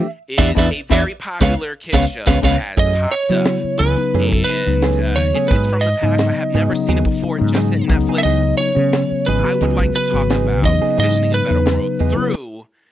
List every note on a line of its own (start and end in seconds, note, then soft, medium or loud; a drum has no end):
0.38 0.52 E2 medium
0.38 0.50 B3 medium
0.38 0.50 D4 medium
0.38 0.50 E4 medium
0.38 0.50 B4 medium
0.38 0.50 D5 medium
0.38 0.50 E5 medium
0.38 kick medium
0.38 snare medium
0.55 0.69 E2 medium
0.55 0.66 B3 loud
0.55 0.67 B3 medium
0.55 0.66 D4 loud
0.55 0.67 D4 medium
0.55 0.66 E4 medium
0.55 0.67 E4 loud
0.55 0.69 B4 medium
0.55 0.68 D5 medium
0.55 0.68 E5 medium
0.55 kick medium
0.55 snare medium
0.90 1.03 E2 loud
0.90 1.01 B3 loud
0.90 1.02 B3 medium
0.90 1.01 D4 loud
0.90 1.02 D4 medium
0.90 1.01 E4 loud
0.90 1.02 E4 medium
0.90 1.03 B4 loud
0.90 1.03 D5 medium
0.90 1.02 E5 loud
0.90 kick medium
0.90 snare medium
1.40 1.55 C#2 medium
1.40 1.52 G#3 loud
1.40 1.53 G#3 loud
1.40 1.52 B3 medium
1.40 1.53 B3 medium
1.40 1.52 C#4 medium
1.40 1.53 C#4 medium
1.40 1.53 B4 medium
1.40 1.53 C#5 medium
1.40 1.54 F5 medium
1.40 kick medium
1.40 snare medium
1.93 2.06 C#2 medium
1.93 2.04 G#3 medium
1.93 2.04 B3 medium
1.93 2.04 C#4 medium
1.93 2.04 B4 medium
1.93 2.04 C#5 medium
1.93 2.04 F5 medium
1.93 kick medium
1.93 snare medium
2.26 2.39 C#2 medium
2.26 2.37 G#3 medium
2.26 2.38 G#3 medium
2.26 2.37 B3 medium
2.26 2.38 B3 medium
2.26 2.38 C#4 medium
2.26 2.38 B4 medium
2.26 2.38 C#5 medium
2.26 2.38 F5 medium
2.26 kick medium
2.26 snare medium
2.42 2.57 C#2 medium
2.42 2.54 G#3 medium
2.42 2.55 G#3 medium
2.42 2.55 B3 medium
2.42 2.54 C#4 medium
2.42 2.55 C#4 medium
2.42 2.56 B4 medium
2.42 2.56 C#5 loud
2.42 2.56 F5 medium
2.42 kick medium
2.42 snare medium
2.77 3.05 F#2 medium
2.77 2.95 E3 medium
2.77 2.95 A3 medium
2.77 2.94 C#4 medium
2.77 2.94 G#4 medium
2.77 3.11 D#5 medium
2.77 kick loud
2.77 closed hi-hat medium
2.95 muted clean electric guitar stroke soft
3.11 3.82 C#5 medium
3.11 muted clean electric guitar stroke soft
3.11 closed hi-hat medium
3.29 3.94 C#3 medium
3.29 3.94 F#3 medium
3.29 3.57 F#3 medium
3.29 3.94 B3 medium
3.29 3.94 E4 medium
3.45 muted clean electric guitar stroke soft
3.45 snare loud
3.45 closed hi-hat medium
3.64 muted fretless electric bass stroke soft
3.79 3.95 C#2 medium
3.79 3.98 E3 soft
3.79 3.97 A3 medium
3.79 3.97 C#4 medium
3.79 3.97 G#4 soft
3.79 4.32 B4 medium
3.79 closed hi-hat medium
3.97 4.62 C#3 medium
3.97 4.62 F#3 medium
3.97 4.62 B3 medium
3.97 4.62 D#4 medium
3.97 muted clean electric guitar stroke soft
4.14 4.42 F#2 medium
4.14 4.33 E3 medium
4.14 4.32 A3 medium
4.14 4.32 C#4 medium
4.14 4.32 G#4 medium
4.14 closed hi-hat medium
4.32 4.43 A4 medium
4.32 muted clean electric guitar stroke soft
4.32 kick medium
4.32 closed hi-hat soft
4.44 5.17 B4 medium
4.44 closed hi-hat soft
4.49 muted clean electric guitar stroke soft
4.66 5.17 C#2 medium
4.66 5.30 C#3 medium
4.66 5.31 F#3 medium
4.66 5.31 B3 medium
4.66 5.31 D#4 medium
4.82 5.01 E3 soft
4.82 5.01 A3 medium
4.82 5.00 C#4 medium
4.82 5.00 G#4 medium
4.82 snare medium
4.82 closed hi-hat medium
5.01 muted clean electric guitar stroke soft
5.16 5.31 D#2 medium
5.16 5.52 C#5 medium
5.16 muted clean electric guitar stroke soft
5.16 closed hi-hat medium
5.34 5.51 C#3 medium
5.34 5.51 F#3 medium
5.34 5.51 A3 soft
5.34 5.51 B3 medium
5.34 5.51 C#4 medium
5.34 5.51 C#4 soft
5.34 5.51 G#4 soft
5.48 5.93 G#2 medium
5.48 5.69 F#3 medium
5.48 5.70 B3 medium
5.48 5.85 B4 medium
5.48 kick loud
5.48 closed hi-hat medium
5.52 5.69 D#4 medium
5.52 5.69 G#4 medium
5.69 muted clean electric guitar stroke soft
5.69 closed hi-hat soft
5.81 7.84 D#5 medium
5.81 closed hi-hat soft
5.86 muted clean electric guitar stroke soft
6.02 6.31 G#2 medium
6.02 6.67 C#3 medium
6.02 6.67 F#3 medium
6.02 6.67 B3 medium
6.02 6.67 D#4 medium
6.02 closed hi-hat soft
6.18 muted clean electric guitar stroke soft
6.18 snare loud
6.18 closed hi-hat medium
6.37 closed hi-hat soft
6.53 6.69 G#2 medium
6.53 6.72 F#3 medium
6.53 6.72 B3 medium
6.53 6.72 D#4 medium
6.53 6.72 G#4 medium
6.53 closed hi-hat soft
6.70 7.35 C#3 medium
6.70 7.35 F#3 medium
6.70 7.35 B3 medium
6.70 7.35 D#4 medium
6.70 muted fretless electric bass stroke soft
6.70 muted clean electric guitar stroke soft
6.87 7.03 D#2 medium
6.87 7.06 F#3 medium
6.87 7.06 B3 medium
6.87 7.06 D#4 medium
6.87 7.06 G#4 medium
6.87 closed hi-hat medium
7.05 muted clean electric guitar stroke soft
7.05 kick medium
7.05 closed hi-hat soft
7.20 muted clean electric guitar stroke soft
7.20 muted fretless electric bass stroke soft
7.20 closed hi-hat medium
7.38 7.81 G#2 medium
7.38 7.87 C#3 medium
7.38 7.87 F#3 medium
7.38 7.87 B3 medium
7.38 7.88 D#4 medium
7.38 closed hi-hat soft
7.54 7.74 F#3 medium
7.54 7.74 B3 medium
7.54 7.74 D#4 medium
7.54 7.73 G#4 medium
7.54 snare medium
7.54 closed hi-hat medium
7.73 muted clean electric guitar stroke soft
7.73 closed hi-hat soft
7.88 8.05 C#2 medium
7.88 8.70 C#3 medium
7.88 8.70 F#3 medium
7.88 8.70 B3 medium
7.88 8.71 D#4 medium
7.88 muted clean electric guitar stroke soft
7.88 kick medium
7.88 closed hi-hat medium
8.09 8.24 B3 soft
8.09 8.24 D#4 soft
8.09 8.25 G#4 soft
8.18 8.23 E5 medium
8.23 8.52 C#2 medium
8.23 8.43 E3 medium
8.23 8.43 B3 medium
8.23 8.43 D#4 medium
8.23 8.42 G#4 medium
8.23 8.57 D#5 medium
8.23 closed hi-hat medium
8.58 9.28 C#5 loud
8.58 muted clean electric guitar stroke soft
8.58 closed hi-hat medium
8.75 9.40 C#3 medium
8.75 9.04 C#3 medium
8.75 9.40 F#3 medium
8.75 9.40 B3 medium
8.75 9.40 C#4 medium
8.93 muted clean electric guitar stroke soft
8.93 snare loud
8.93 closed hi-hat medium
9.11 muted fretless electric bass stroke soft
9.26 9.42 G#1 loud
9.26 9.45 E3 medium
9.26 9.46 B3 medium
9.26 9.45 D#4 medium
9.26 9.45 G#4 medium
9.26 9.94 B4 medium
9.26 closed hi-hat soft
9.43 10.08 C#3 medium
9.43 10.08 F#3 medium
9.43 10.08 B3 medium
9.43 10.09 F#4 medium
9.43 muted clean electric guitar stroke soft
9.61 9.89 C#2 medium
9.61 9.80 E3 medium
9.61 9.80 B3 medium
9.61 9.80 D#4 medium
9.61 9.80 G#4 medium
9.61 closed hi-hat medium
9.79 muted clean electric guitar stroke soft
9.79 kick medium
9.79 closed hi-hat soft
9.96 10.60 B4 medium
9.96 muted clean electric guitar stroke soft
9.96 closed hi-hat soft
10.11 10.64 G#1 medium
10.11 10.61 C#3 medium
10.11 10.61 F#3 medium
10.11 10.61 B3 medium
10.11 10.63 F#4 medium
10.30 10.48 E3 medium
10.30 10.47 B3 medium
10.30 10.47 D#4 medium
10.30 10.47 G#4 medium
10.30 snare loud
10.30 closed hi-hat medium
10.48 muted clean electric guitar stroke soft
10.62 10.78 E2 medium
10.62 11.44 C#3 medium
10.62 11.44 F#3 medium
10.62 11.44 B3 medium
10.62 11.44 D#4 medium
10.62 10.99 D#5 medium
10.62 muted clean electric guitar stroke soft
10.62 kick medium
10.62 closed hi-hat medium
10.82 10.96 B3 soft
10.82 10.96 D#4 soft
10.82 10.97 G#4 soft
10.82 snare soft
10.97 11.40 G#2 medium
10.97 11.15 E3 medium
10.97 11.15 B3 medium
10.97 11.15 D#4 medium
10.97 11.15 G#4 medium
10.97 11.30 D#5 loud
10.97 closed hi-hat medium
11.16 muted clean electric guitar stroke soft
11.16 closed hi-hat soft
11.31 12.36 B4 medium
11.31 muted clean electric guitar stroke soft
11.31 closed hi-hat medium
11.48 11.78 E2 medium
11.48 12.13 C#3 medium
11.48 12.13 F#3 medium
11.48 12.13 B3 medium
11.48 12.13 D#4 medium
11.48 closed hi-hat soft
11.66 muted clean electric guitar stroke soft
11.66 snare loud
11.66 closed hi-hat medium
11.84 closed hi-hat soft
11.99 12.15 E2 medium
11.99 12.18 E3 medium
11.99 12.17 B3 soft
11.99 12.17 D#4 medium
11.99 12.16 G#4 soft
11.99 closed hi-hat medium
12.16 12.36 C#3 medium
12.16 12.36 F#3 medium
12.16 12.36 B3 medium
12.16 12.36 E4 medium
12.16 muted clean electric guitar stroke soft
12.16 muted fretless electric bass stroke soft